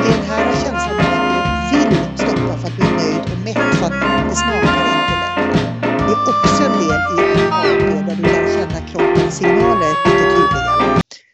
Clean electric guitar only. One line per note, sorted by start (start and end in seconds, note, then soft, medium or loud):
0.00 0.17 A#2 medium
0.00 0.17 G#3 medium
0.00 0.17 C4 medium
0.00 0.17 D4 medium
0.37 0.63 A#2 medium
0.37 0.63 G#3 medium
0.37 0.63 C4 medium
0.37 0.62 D4 medium
0.98 1.33 A#2 medium
0.98 1.34 G#3 medium
0.98 1.34 C4 medium
0.98 1.34 D4 medium
1.74 1.99 A#2 medium
1.74 1.99 G#3 medium
1.74 1.99 C4 medium
1.74 1.99 D4 medium
2.19 2.45 A#2 medium
2.19 2.45 G#3 medium
2.19 2.44 C4 medium
2.19 2.44 D4 medium
2.81 3.15 A#2 medium
2.81 3.16 G#3 medium
2.81 3.16 C4 medium
2.81 3.16 D4 medium
3.56 3.81 A#2 medium
3.56 3.81 G#3 medium
3.56 3.81 C4 medium
3.56 3.81 D4 medium
4.01 4.27 A#2 medium
4.01 4.27 G#3 medium
4.01 4.26 C4 medium
4.01 4.26 D4 medium
4.62 4.97 A#2 medium
4.62 4.97 G#3 medium
4.62 4.97 C4 medium
4.62 4.97 D4 loud
5.37 5.62 A#2 medium
5.37 5.62 G#3 medium
5.37 5.62 C4 medium
5.37 5.62 D4 medium
5.83 6.08 A#2 medium
5.83 6.08 G#3 medium
5.83 6.07 C4 loud
5.83 6.07 D4 loud
6.43 6.78 A#2 medium
6.43 6.78 G#3 medium
6.43 6.78 C4 medium
6.43 6.78 D4 loud
7.18 7.43 F3 medium
7.18 7.43 A3 medium
7.18 7.43 D#4 medium
7.18 7.43 G4 medium
7.63 7.89 F3 medium
7.63 7.88 A3 medium
7.63 7.88 D#4 medium
7.63 7.88 G4 loud
8.23 8.58 F3 medium
8.23 8.59 A3 medium
8.23 8.59 D#4 medium
8.23 8.59 G4 medium
8.99 9.24 D#3 medium
8.99 9.24 C#4 medium
8.99 9.24 F4 medium
8.99 9.24 G4 medium
9.44 9.69 D#3 medium
9.44 9.69 C#4 loud
9.44 9.69 F4 loud
9.44 9.69 G4 loud
10.05 10.40 D#3 medium
10.05 10.40 C#4 medium
10.05 10.40 F4 medium
10.05 10.40 G4 loud
10.80 11.01 A#2 medium
10.80 11.01 G#3 medium
10.80 11.01 C4 medium
10.80 11.01 D4 medium